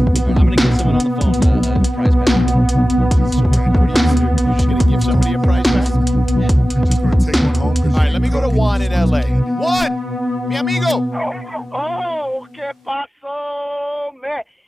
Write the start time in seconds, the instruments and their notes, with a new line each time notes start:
Already playing: wobble bass B1, ambient pad B3
0.07 kick
0.16 closed hi-hat
0.36 kick
0.57 wobble bass B1, snare, closed hi-hat
0.79 closed hi-hat
1.00 closed hi-hat
1.21 wobble bass B1, kick, closed hi-hat
1.34 closed hi-hat
1.42 wobble bass B1, kick, closed hi-hat
1.63 closed hi-hat
1.76 kick
1.84 closed hi-hat
2.05 kick
2.26 wobble bass B1, snare, closed hi-hat
2.48 closed hi-hat
2.69 closed hi-hat
2.90 wobble bass B1, closed hi-hat
3.11 kick, closed hi-hat
3.32 wobble bass B1, closed hi-hat
3.45 kick
3.53 closed hi-hat
3.75 kick
3.96 wobble bass D2, snare, closed hi-hat
4.17 closed hi-hat
4.38 wobble bass B1, closed hi-hat
4.59 kick, closed hi-hat
4.80 wobble bass B1, kick, closed hi-hat
5.01 closed hi-hat
5.14 kick
5.23 closed hi-hat
5.44 kick
5.65 wobble bass B1, snare, closed hi-hat
5.86 closed hi-hat
6.07 closed hi-hat
6.28 wobble bass B1, closed hi-hat
6.49 kick, closed hi-hat
6.70 wobble bass B1, closed hi-hat
6.83 kick
6.91 closed hi-hat
7.13 kick
7.34 wobble bass D2, snare, closed hi-hat
7.55 closed hi-hat
7.76 closed hi-hat
7.97 wobble bass B1, ambient pad B3, kick